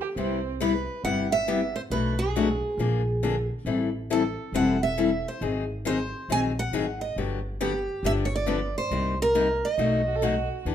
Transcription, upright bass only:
0, 0, Header, 1, 2, 480
1, 0, Start_track
1, 0, Tempo, 437318
1, 185, Time_signature, 4, 2, 24, 8
1, 11795, End_track
2, 0, Start_track
2, 0, Title_t, "Upright bass"
2, 0, Program_c, 0, 32
2, 179, Note_on_c, 0, 36, 82
2, 950, Note_off_c, 0, 36, 0
2, 1138, Note_on_c, 0, 31, 76
2, 1909, Note_off_c, 0, 31, 0
2, 2090, Note_on_c, 0, 35, 75
2, 2864, Note_off_c, 0, 35, 0
2, 3046, Note_on_c, 0, 34, 85
2, 3821, Note_off_c, 0, 34, 0
2, 4004, Note_on_c, 0, 33, 75
2, 4780, Note_off_c, 0, 33, 0
2, 4966, Note_on_c, 0, 28, 78
2, 5741, Note_off_c, 0, 28, 0
2, 5940, Note_on_c, 0, 32, 80
2, 6709, Note_off_c, 0, 32, 0
2, 6898, Note_on_c, 0, 34, 76
2, 7308, Note_off_c, 0, 34, 0
2, 7372, Note_on_c, 0, 32, 64
2, 7785, Note_off_c, 0, 32, 0
2, 7862, Note_on_c, 0, 31, 79
2, 8630, Note_off_c, 0, 31, 0
2, 8811, Note_on_c, 0, 31, 85
2, 9583, Note_off_c, 0, 31, 0
2, 9777, Note_on_c, 0, 36, 80
2, 10547, Note_off_c, 0, 36, 0
2, 10732, Note_on_c, 0, 35, 81
2, 11505, Note_off_c, 0, 35, 0
2, 11694, Note_on_c, 0, 40, 75
2, 11795, Note_off_c, 0, 40, 0
2, 11795, End_track
0, 0, End_of_file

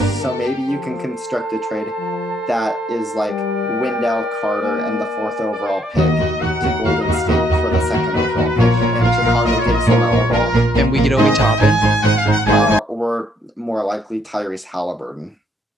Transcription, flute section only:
0, 0, Header, 1, 2, 480
1, 0, Start_track
1, 0, Tempo, 437318
1, 736, Time_signature, 3, 2, 24, 8
1, 4078, Tempo, 449102
1, 6958, Tempo, 433213
1, 14027, End_track
2, 0, Start_track
2, 0, Title_t, "Flute section"
2, 0, Program_c, 0, 73
2, 744, Note_on_c, 0, 81, 42
2, 3557, Note_off_c, 0, 81, 0
2, 3602, Note_on_c, 0, 79, 59
2, 5006, Note_off_c, 0, 79, 0
2, 5033, Note_on_c, 0, 80, 46
2, 6224, Note_off_c, 0, 80, 0
2, 6490, Note_on_c, 0, 82, 69
2, 9325, Note_off_c, 0, 82, 0
2, 9371, Note_on_c, 0, 82, 80
2, 11929, Note_off_c, 0, 82, 0
2, 12236, Note_on_c, 0, 84, 91
2, 12302, Note_off_c, 0, 84, 0
2, 12475, Note_on_c, 0, 84, 82
2, 12541, Note_off_c, 0, 84, 0
2, 12724, Note_on_c, 0, 84, 80
2, 12791, Note_off_c, 0, 84, 0
2, 12950, Note_on_c, 0, 84, 75
2, 13017, Note_off_c, 0, 84, 0
2, 13194, Note_on_c, 0, 84, 78
2, 13260, Note_off_c, 0, 84, 0
2, 13454, Note_on_c, 0, 84, 80
2, 13520, Note_off_c, 0, 84, 0
2, 13689, Note_on_c, 0, 84, 91
2, 13756, Note_off_c, 0, 84, 0
2, 13949, Note_on_c, 0, 84, 81
2, 14015, Note_off_c, 0, 84, 0
2, 14027, End_track
0, 0, End_of_file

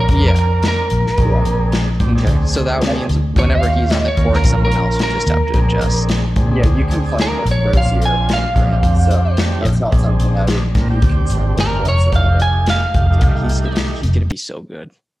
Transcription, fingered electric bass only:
0, 0, Header, 1, 2, 480
1, 0, Start_track
1, 0, Tempo, 546946
1, 1033, Time_signature, 4, 2, 24, 8
1, 12565, End_track
2, 0, Start_track
2, 0, Title_t, "Fingered electric bass"
2, 0, Program_c, 0, 33
2, 81, Note_on_c, 0, 41, 82
2, 704, Note_off_c, 0, 41, 0
2, 803, Note_on_c, 0, 34, 82
2, 915, Note_off_c, 0, 34, 0
2, 1040, Note_on_c, 0, 34, 106
2, 1246, Note_off_c, 0, 34, 0
2, 1279, Note_on_c, 0, 34, 82
2, 1757, Note_on_c, 0, 46, 96
2, 1770, Note_off_c, 0, 34, 0
2, 1963, Note_off_c, 0, 46, 0
2, 1993, Note_on_c, 0, 38, 94
2, 2619, Note_off_c, 0, 38, 0
2, 2716, Note_on_c, 0, 38, 85
2, 2923, Note_off_c, 0, 38, 0
2, 2953, Note_on_c, 0, 39, 100
2, 3579, Note_off_c, 0, 39, 0
2, 3663, Note_on_c, 0, 39, 82
2, 3875, Note_off_c, 0, 39, 0
2, 3904, Note_on_c, 0, 34, 84
2, 4534, Note_off_c, 0, 34, 0
2, 4622, Note_on_c, 0, 39, 82
2, 4742, Note_off_c, 0, 39, 0
2, 4859, Note_on_c, 0, 34, 109
2, 5073, Note_off_c, 0, 34, 0
2, 5098, Note_on_c, 0, 34, 82
2, 5585, Note_on_c, 0, 46, 99
2, 5598, Note_off_c, 0, 34, 0
2, 5797, Note_off_c, 0, 46, 0
2, 5826, Note_on_c, 0, 38, 99
2, 6456, Note_off_c, 0, 38, 0
2, 6542, Note_on_c, 0, 34, 85
2, 6755, Note_off_c, 0, 34, 0
2, 6786, Note_on_c, 0, 34, 111
2, 7417, Note_off_c, 0, 34, 0
2, 7512, Note_on_c, 0, 34, 86
2, 7722, Note_off_c, 0, 34, 0
2, 7748, Note_on_c, 0, 41, 90
2, 8378, Note_off_c, 0, 41, 0
2, 8467, Note_on_c, 0, 34, 90
2, 8586, Note_off_c, 0, 34, 0
2, 8710, Note_on_c, 0, 34, 106
2, 8921, Note_off_c, 0, 34, 0
2, 8952, Note_on_c, 0, 34, 85
2, 9435, Note_on_c, 0, 46, 92
2, 9448, Note_off_c, 0, 34, 0
2, 9644, Note_off_c, 0, 46, 0
2, 9679, Note_on_c, 0, 38, 96
2, 9886, Note_off_c, 0, 38, 0
2, 9915, Note_on_c, 0, 32, 77
2, 10131, Note_off_c, 0, 32, 0
2, 10155, Note_on_c, 0, 31, 85
2, 10372, Note_off_c, 0, 31, 0
2, 10403, Note_on_c, 0, 29, 76
2, 10616, Note_off_c, 0, 29, 0
2, 10639, Note_on_c, 0, 29, 103
2, 11266, Note_off_c, 0, 29, 0
2, 11364, Note_on_c, 0, 29, 80
2, 11570, Note_off_c, 0, 29, 0
2, 11601, Note_on_c, 0, 36, 89
2, 12227, Note_off_c, 0, 36, 0
2, 12319, Note_on_c, 0, 29, 88
2, 12435, Note_off_c, 0, 29, 0
2, 12565, End_track
0, 0, End_of_file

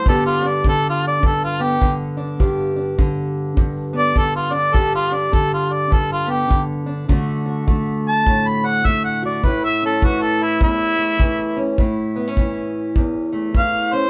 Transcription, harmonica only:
0, 0, Header, 1, 2, 480
1, 0, Start_track
1, 0, Tempo, 586510
1, 49, Time_signature, 4, 2, 24, 8
1, 11531, End_track
2, 0, Start_track
2, 0, Title_t, "Harmonica"
2, 0, Program_c, 0, 22
2, 71, Note_on_c, 0, 69, 76
2, 209, Note_off_c, 0, 69, 0
2, 214, Note_on_c, 0, 65, 82
2, 394, Note_on_c, 0, 74, 78
2, 406, Note_off_c, 0, 65, 0
2, 536, Note_off_c, 0, 74, 0
2, 562, Note_on_c, 0, 69, 83
2, 700, Note_off_c, 0, 69, 0
2, 733, Note_on_c, 0, 65, 79
2, 866, Note_off_c, 0, 65, 0
2, 881, Note_on_c, 0, 74, 84
2, 1036, Note_on_c, 0, 69, 83
2, 1048, Note_off_c, 0, 74, 0
2, 1176, Note_off_c, 0, 69, 0
2, 1181, Note_on_c, 0, 65, 77
2, 1325, Note_on_c, 0, 67, 89
2, 1338, Note_off_c, 0, 65, 0
2, 1575, Note_off_c, 0, 67, 0
2, 3256, Note_on_c, 0, 74, 110
2, 3420, Note_on_c, 0, 69, 89
2, 3432, Note_off_c, 0, 74, 0
2, 3564, Note_off_c, 0, 69, 0
2, 3569, Note_on_c, 0, 65, 81
2, 3721, Note_on_c, 0, 74, 92
2, 3733, Note_off_c, 0, 65, 0
2, 3887, Note_on_c, 0, 69, 86
2, 3900, Note_off_c, 0, 74, 0
2, 4041, Note_off_c, 0, 69, 0
2, 4053, Note_on_c, 0, 65, 87
2, 4209, Note_on_c, 0, 74, 84
2, 4221, Note_off_c, 0, 65, 0
2, 4369, Note_on_c, 0, 69, 84
2, 4381, Note_off_c, 0, 74, 0
2, 4522, Note_off_c, 0, 69, 0
2, 4533, Note_on_c, 0, 65, 73
2, 4690, Note_on_c, 0, 74, 84
2, 4702, Note_off_c, 0, 65, 0
2, 4850, Note_on_c, 0, 69, 89
2, 4863, Note_off_c, 0, 74, 0
2, 5003, Note_off_c, 0, 69, 0
2, 5014, Note_on_c, 0, 65, 85
2, 5161, Note_on_c, 0, 67, 91
2, 5173, Note_off_c, 0, 65, 0
2, 5413, Note_off_c, 0, 67, 0
2, 6616, Note_on_c, 0, 81, 98
2, 6940, Note_on_c, 0, 83, 84
2, 6952, Note_off_c, 0, 81, 0
2, 7090, Note_on_c, 0, 78, 99
2, 7102, Note_off_c, 0, 83, 0
2, 7249, Note_on_c, 0, 76, 86
2, 7262, Note_off_c, 0, 78, 0
2, 7399, Note_off_c, 0, 76, 0
2, 7404, Note_on_c, 0, 78, 81
2, 7561, Note_off_c, 0, 78, 0
2, 7576, Note_on_c, 0, 74, 81
2, 7738, Note_on_c, 0, 71, 79
2, 7750, Note_off_c, 0, 74, 0
2, 7888, Note_off_c, 0, 71, 0
2, 7892, Note_on_c, 0, 76, 85
2, 8045, Note_off_c, 0, 76, 0
2, 8067, Note_on_c, 0, 69, 81
2, 8220, Note_on_c, 0, 66, 82
2, 8232, Note_off_c, 0, 69, 0
2, 8367, Note_on_c, 0, 69, 83
2, 8379, Note_off_c, 0, 66, 0
2, 8535, Note_on_c, 0, 64, 75
2, 8547, Note_off_c, 0, 69, 0
2, 8687, Note_off_c, 0, 64, 0
2, 8700, Note_on_c, 0, 64, 98
2, 9626, Note_off_c, 0, 64, 0
2, 11112, Note_on_c, 0, 77, 87
2, 11404, Note_on_c, 0, 72, 84
2, 11417, Note_off_c, 0, 77, 0
2, 11531, Note_off_c, 0, 72, 0
2, 11531, End_track
0, 0, End_of_file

